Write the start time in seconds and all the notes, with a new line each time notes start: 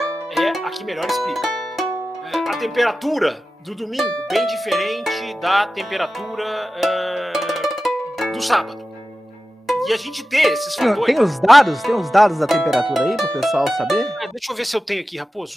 Already playing: E3 D5
0.37 E4
0.55 F#4
1.03 B2
1.09 B4
1.36 B4
1.44 A4
1.78 F#4
2.34 E4
2.46 D3
2.53 D4
3.99 D5
4.30 F#5
4.35 E5
4.72 D5
5.06 A2 A4
5.46 E3
5.80 A3
6.15 B3
6.83 E5
7.35 D5
7.42 D5
7.49 D5
7.56 D5
7.64 D5
7.71 D5
7.78 D5
7.85 B4
8.18 A2 A4
9.69 B4
9.91 D5
10.44 D5
10.78 A2 A4
11.17 E3
11.49 A3
11.58 G4
11.70 F#4
11.84 B3
12.49 E3 E5
12.73 F#5
12.96 E5
13.19 D5
13.43 E5
13.67 F#5
13.90 D5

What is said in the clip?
é a que melhor explica. É, a temperatura do domingo bem diferente da temperatura é, do sábado. E a gente ter esses fatores. Tem os dados, tem os dados da temperatura aí para o pessoal saber? É, deixa eu ver se eu tenho aqui, Raposo.